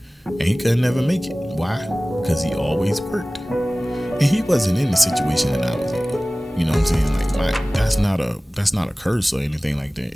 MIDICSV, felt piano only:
0, 0, Header, 1, 2, 480
1, 0, Start_track
1, 0, Key_signature, 3, "minor"
1, 0, Tempo, 402685
1, 352, Time_signature, 4, 2, 24, 8
1, 9588, End_track
2, 0, Start_track
2, 0, Title_t, "Felt piano"
2, 0, Program_c, 0, 0
2, 350, Note_on_c, 0, 68, 109
2, 1028, Note_off_c, 0, 68, 0
2, 1075, Note_on_c, 0, 73, 81
2, 1292, Note_off_c, 0, 73, 0
2, 1549, Note_on_c, 0, 73, 77
2, 2001, Note_off_c, 0, 73, 0
2, 2025, Note_on_c, 0, 76, 68
2, 2247, Note_off_c, 0, 76, 0
2, 2273, Note_on_c, 0, 78, 96
2, 2491, Note_off_c, 0, 78, 0
2, 2509, Note_on_c, 0, 71, 84
2, 2730, Note_off_c, 0, 71, 0
2, 2749, Note_on_c, 0, 73, 77
2, 2969, Note_off_c, 0, 73, 0
2, 2987, Note_on_c, 0, 73, 78
2, 3208, Note_off_c, 0, 73, 0
2, 3235, Note_on_c, 0, 71, 90
2, 3453, Note_off_c, 0, 71, 0
2, 3475, Note_on_c, 0, 69, 75
2, 4150, Note_off_c, 0, 69, 0
2, 4188, Note_on_c, 0, 71, 116
2, 4867, Note_off_c, 0, 71, 0
2, 4908, Note_on_c, 0, 74, 78
2, 5129, Note_off_c, 0, 74, 0
2, 5392, Note_on_c, 0, 74, 79
2, 5843, Note_off_c, 0, 74, 0
2, 5874, Note_on_c, 0, 76, 75
2, 6092, Note_off_c, 0, 76, 0
2, 6110, Note_on_c, 0, 78, 92
2, 6330, Note_off_c, 0, 78, 0
2, 6352, Note_on_c, 0, 71, 86
2, 6571, Note_off_c, 0, 71, 0
2, 6590, Note_on_c, 0, 73, 79
2, 6810, Note_off_c, 0, 73, 0
2, 6834, Note_on_c, 0, 73, 80
2, 7052, Note_off_c, 0, 73, 0
2, 7071, Note_on_c, 0, 71, 93
2, 7290, Note_off_c, 0, 71, 0
2, 7314, Note_on_c, 0, 69, 75
2, 7990, Note_off_c, 0, 69, 0
2, 8029, Note_on_c, 0, 68, 110
2, 8707, Note_off_c, 0, 68, 0
2, 8754, Note_on_c, 0, 73, 88
2, 8972, Note_off_c, 0, 73, 0
2, 9229, Note_on_c, 0, 73, 84
2, 9588, Note_off_c, 0, 73, 0
2, 9588, End_track
0, 0, End_of_file